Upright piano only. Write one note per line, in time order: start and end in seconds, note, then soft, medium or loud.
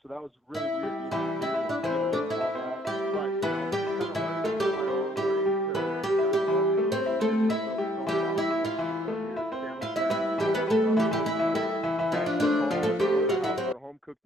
0.83 1.06 G3 medium
0.83 1.06 G4 medium
1.12 1.35 E3 medium
1.12 1.35 E4 medium
1.41 1.52 G3 medium
1.41 1.52 G4 medium
1.54 1.78 E4 medium
1.54 1.78 E5 medium
1.83 2.07 E3 medium
1.83 2.07 E4 medium
2.13 2.36 A3 medium
2.13 2.36 A4 medium
2.41 2.53 E4 medium
2.41 2.53 E5 medium
2.55 2.79 C4 medium
2.55 2.79 C5 medium
2.85 3.08 E4 medium
2.85 3.09 E5 medium
3.13 3.37 G3 medium
3.13 3.37 G4 medium
3.43 3.67 E3 medium
3.43 3.67 E4 medium
3.72 3.83 G3 medium
3.72 3.84 G4 medium
3.86 4.10 E4 medium
3.86 4.10 E5 medium
4.16 4.39 E3 medium
4.16 4.39 E4 medium
4.44 4.68 A3 medium
4.44 4.68 A4 medium
4.73 4.85 E4 medium
4.73 4.85 E5 medium
4.87 5.11 C4 medium
4.87 5.11 C5 medium
5.16 5.40 E4 medium
5.16 5.40 E5 medium
5.46 5.69 G3 medium
5.46 5.69 G4 medium
5.75 5.98 E3 medium
5.75 5.99 E4 medium
6.04 6.15 G3 medium
6.04 6.16 G4 medium
6.18 6.42 E4 medium
6.18 6.42 E5 medium
6.48 6.71 E3 medium
6.48 6.71 E4 medium
6.77 7.00 A3 medium
6.77 7.01 A4 medium
7.06 7.17 E4 medium
7.06 7.17 E5 medium
7.20 7.43 C4 medium
7.20 7.44 C5 medium
7.49 7.73 E4 medium
7.49 7.73 E5 medium
7.78 8.01 G3 medium
7.78 8.02 G4 medium
8.07 8.30 E3 medium
8.07 8.30 E4 medium
8.36 8.47 G3 medium
8.36 8.48 G4 medium
8.50 8.74 E4 medium
8.50 8.74 E5 medium
8.79 9.02 E3 medium
8.79 9.03 E4 medium
9.08 9.31 A3 medium
9.08 9.31 A4 medium
9.36 9.48 E4 medium
9.36 9.48 E5 medium
9.52 9.75 C4 medium
9.52 9.76 C5 medium
9.81 9.93 E4 medium
9.81 9.93 E5 medium
10.10 10.33 G3 medium
10.10 10.33 G4 medium
10.10 10.33 B4 medium
10.38 10.62 E3 medium
10.38 10.62 E4 medium
10.38 10.62 E5 medium
10.67 10.91 G3 medium
10.67 10.91 G4 medium
10.67 10.91 B4 medium
10.97 11.08 E3 medium
10.97 11.08 E4 medium
10.97 11.08 E5 medium
11.11 11.34 E3 medium
11.11 11.35 E4 medium
11.11 11.35 E5 medium
11.39 11.51 E3 medium
11.39 11.51 E4 medium
11.39 11.51 E5 medium
11.54 11.78 G3 medium
11.54 11.78 G4 medium
11.54 11.78 A4 medium
11.83 11.95 E3 medium
11.83 11.95 E4 medium
11.83 11.95 E5 medium
11.98 12.10 E3 medium
11.98 12.10 E4 medium
11.98 12.10 E5 medium
12.13 12.36 F3 medium
12.13 12.36 F4 medium
12.13 12.36 F5 medium
12.42 12.65 A3 medium
12.42 12.65 A4 medium
12.42 12.65 C5 medium
12.70 12.94 F3 medium
12.70 12.94 F4 medium
12.70 12.94 F5 medium
13.00 13.23 A3 medium
13.00 13.23 A4 medium
13.00 13.23 C5 medium
13.29 13.40 F#3 medium
13.29 13.40 F#4 medium
13.29 13.40 F#5 medium
13.43 13.66 F#3 medium
13.43 13.66 F#4 medium
13.43 13.67 F#5 medium